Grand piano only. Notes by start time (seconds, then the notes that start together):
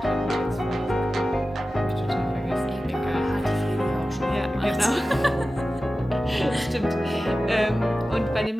Already playing: F5 A#5
0.03 G#2 C4 F#4 G#4 D#5
0.28 C4 F#4 G#4 A#4
0.58 C4 F#4 G#4 F#5
0.88 C4 F#4 G#4 A#4
1.15 C4 F#4 G#4 A#4
1.33 C5 F5
1.58 C5 F#5
1.74 G#2 C4 F#4 G#4 D#5
2.09 C4 F#4 G#4 F5
2.50 C4 F#4 G#4 D#5
2.93 C4 F#4 G#4 F#5
3.14 C4 F#4 G#4 A#4
3.44 G#2 C4 F#4 G#4 D#5
3.77 C4 F#4 G#4 C5
4.20 C4 F#4 G#4 C5
4.62 C4 F#4 G#4 D#5
4.84 C4 F#4 G#4 A#4
5.12 C3 C#3 F4 G#4 C#5
5.56 C4 F4 G#4 C#5
5.81 C4 F4 G#4 C#5
5.98 B2
6.10 B3 F#4 A4 D#5
6.40 B3 F#4 A4 C#5
6.83 E3 B3 E4 G#4 D#5
7.25 B3 E4 G#4 C#5
7.51 B3 E4 G#4 D#5
7.69 A#2
7.81 A#3 F4 G#4 D5
8.11 A#3 F4 G#4 C5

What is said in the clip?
Klappentext vorlesen können. Habe ich total vergessen. Egal, Egal. hat die Fredi ja auch schon mal ja, gemacht. Genau. Stimmt. Ähm, und bei dem